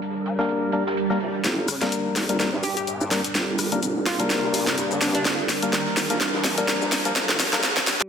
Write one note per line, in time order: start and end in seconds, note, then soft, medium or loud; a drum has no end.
0.00 1.41 G3 medium
0.00 1.41 D4 medium
0.00 1.41 A#4 medium
0.00 closed hi-hat medium
0.26 closed hi-hat medium
0.39 0.71 G3 medium
0.39 0.71 A#3 medium
0.39 0.71 D4 medium
0.39 0.71 A#4 loud
0.39 snare soft
0.49 closed hi-hat medium
0.49 swell medium
0.72 0.83 G3 medium
0.72 0.83 A#3 medium
0.72 0.83 D4 medium
0.72 0.83 A#4 medium
0.72 closed hi-hat medium
0.86 snare soft
0.97 closed hi-hat medium
1.10 1.18 G3 loud
1.10 1.18 A#3 medium
1.10 1.18 D4 medium
1.10 1.18 A#4 loud
1.10 snare soft
1.20 closed hi-hat medium
1.44 1.67 G1 medium
1.44 8.02 G3 medium
1.44 8.02 D4 medium
1.44 8.02 A#4 medium
1.44 snare soft
1.44 closed hi-hat medium
1.44 riser medium
1.44 shaker soft
1.68 cross-stick medium
1.68 open hi-hat loud
1.68 shaker medium
1.82 2.26 G3 medium
1.82 2.26 A#3 medium
1.82 2.26 D4 medium
1.82 2.26 A#4 medium
1.82 snare soft
1.82 closed hi-hat medium
1.82 shaker soft
1.92 closed hi-hat medium
1.92 shaker soft
2.16 2.51 G#1 medium
2.16 snare medium
2.16 open hi-hat medium
2.16 shaker medium
2.29 2.37 G3 medium
2.29 2.37 A#3 medium
2.29 2.37 D4 medium
2.29 2.37 A#4 medium
2.29 closed hi-hat medium
2.29 shaker soft
2.40 2.50 G3 medium
2.40 2.50 A#3 medium
2.40 2.50 D4 medium
2.40 2.50 A#4 loud
2.40 snare medium
2.40 closed hi-hat medium
2.40 shaker soft
2.53 2.75 G2 medium
2.64 2.72 G4 medium
2.64 open hi-hat medium
2.64 shaker medium
2.77 2.84 G4 medium
2.77 closed hi-hat medium
2.77 shaker soft
2.87 closed hi-hat medium
2.87 shaker soft
3.01 3.09 G2 medium
3.01 shaker soft
3.11 3.21 G3 medium
3.11 3.21 A#3 medium
3.11 3.21 D4 medium
3.11 3.21 A#4 medium
3.11 snare medium
3.11 open hi-hat medium
3.11 shaker medium
3.24 closed hi-hat medium
3.24 shaker soft
3.35 3.70 G1 medium
3.35 snare medium
3.35 closed hi-hat medium
3.35 shaker soft
3.59 cross-stick medium
3.59 open hi-hat loud
3.59 shaker medium
3.72 3.94 F1 medium
3.72 3.80 G3 medium
3.72 3.80 A#3 medium
3.72 3.80 D4 medium
3.72 3.80 A#4 medium
3.72 closed hi-hat medium
3.72 shaker soft
3.83 closed hi-hat medium
3.83 shaker soft
3.96 4.41 G#1 medium
4.06 4.20 F4 medium
4.06 snare medium
4.06 open hi-hat loud
4.06 shaker medium
4.20 5.25 G3 medium
4.20 5.25 A#3 medium
4.20 5.25 D4 medium
4.20 5.25 A#4 loud
4.20 closed hi-hat medium
4.20 shaker soft
4.30 snare medium
4.30 closed hi-hat medium
4.30 shaker soft
4.44 4.65 G2 loud
4.54 open hi-hat loud
4.54 shaker medium
4.67 4.76 G1 loud
4.67 snare medium
4.67 closed hi-hat medium
4.67 shaker soft
4.78 5.24 G2 loud
4.78 closed hi-hat medium
4.78 shaker soft
4.91 shaker soft
5.01 5.12 D4 medium
5.01 snare medium
5.01 open hi-hat medium
5.01 shaker medium
5.15 5.63 D4 medium
5.15 closed hi-hat medium
5.15 shaker soft
5.25 5.48 G1 medium
5.25 snare medium
5.25 closed hi-hat soft
5.25 shaker soft
5.49 snare medium
5.49 open hi-hat loud
5.49 shaker medium
5.62 6.07 G3 medium
5.62 6.07 A#3 medium
5.62 6.07 D4 medium
5.62 6.07 A#4 medium
5.62 closed hi-hat medium
5.62 shaker soft
5.73 snare medium
5.73 closed hi-hat soft
5.73 shaker soft
5.97 6.32 G#1 loud
5.97 snare medium
5.97 open hi-hat medium
5.97 shaker medium
6.10 6.18 G3 medium
6.10 6.18 A#3 medium
6.10 6.18 D4 medium
6.10 6.18 A#4 medium
6.10 closed hi-hat medium
6.10 shaker soft
6.21 snare medium
6.21 closed hi-hat medium
6.21 shaker soft
6.34 6.56 G2 loud
6.44 snare medium
6.44 open hi-hat loud
6.44 shaker medium
6.58 7.02 G3 medium
6.58 7.02 A#3 medium
6.58 7.02 D4 medium
6.58 7.02 A#4 medium
6.58 closed hi-hat medium
6.58 shaker soft
6.68 snare medium
6.68 closed hi-hat soft
6.68 shaker soft
6.82 6.90 G2 loud
6.82 shaker soft
6.92 snare medium
6.92 open hi-hat loud
6.92 shaker medium
7.05 7.13 G3 medium
7.05 7.13 A#3 medium
7.05 7.13 D4 medium
7.05 7.13 A#4 medium
7.05 closed hi-hat medium
7.05 shaker soft
7.16 7.51 G1 loud
7.16 snare medium
7.16 closed hi-hat soft
7.16 shaker soft
7.29 snare medium
7.29 shaker soft
7.40 snare medium
7.40 open hi-hat loud
7.40 shaker medium
7.53 7.75 F1 loud
7.53 7.62 G3 medium
7.53 7.62 A#3 medium
7.53 7.62 D4 medium
7.53 7.62 A#4 medium
7.53 snare medium
7.53 closed hi-hat medium
7.53 shaker soft
7.63 snare loud
7.63 closed hi-hat soft
7.63 shaker soft
7.77 snare medium
7.87 snare loud
7.87 open hi-hat medium
7.87 shaker medium